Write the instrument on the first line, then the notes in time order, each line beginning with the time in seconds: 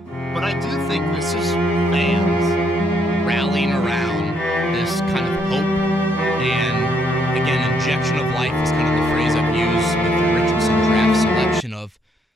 cello
0.09 F2 C3 F4 G#4
0.64 C#3
0.90 D#3
1.17 F3
1.98 G3
2.26 F3
2.78 G#3
3.32 G3
3.84 F3
4.10 D#3
4.36 E2 E3 G4
4.63 F3
4.89 G3
5.14 F3
5.38 G3
6.17 E3
6.43 C3
8.50 D#2 D#3 F4 A4
9.55 F3
10.57 A3
11.29 F#3
11.54 F3